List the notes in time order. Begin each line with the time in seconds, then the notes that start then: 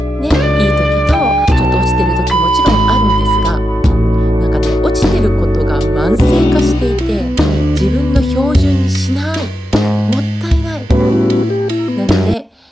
Already playing: B1 F#3 D4 G#4 D5
0.30 C#2, snare, closed hi-hat
0.36 D5
1.09 kick, closed hi-hat
1.14 G5
1.47 B1 D#4 F#4 A4 C#5, kick, closed hi-hat
1.52 A5
2.27 closed hi-hat
2.31 B5
2.66 G#1, snare, closed hi-hat
2.71 B5
3.45 closed hi-hat
3.84 A1, kick, closed hi-hat
4.63 snare, closed hi-hat
5.02 F#1, snare, closed hi-hat
5.81 closed hi-hat
6.18 B1 G#3 C#4 D4 F#4 B4, kick, crash
6.40 E4
6.59 D4, ride
6.82 G4
6.98 E4, ride
7.20 B3
7.37 D2 G3, snare, ride
7.60 D4
7.77 B3, ride
8.16 A#3, kick, ride
8.20 B3
8.55 F#2, kick, ride
8.95 ride
9.34 snare, ride
9.73 G#2, snare, ride
10.12 ride
10.51 kick, ride
10.90 A2 G3 B3 C#4 F#4 B4, kick, ride
11.12 E4
11.30 E4, ride
11.50 G4
11.69 E4, ride
11.88 B3
12.09 F#2 G3, snare, ride
12.29 E4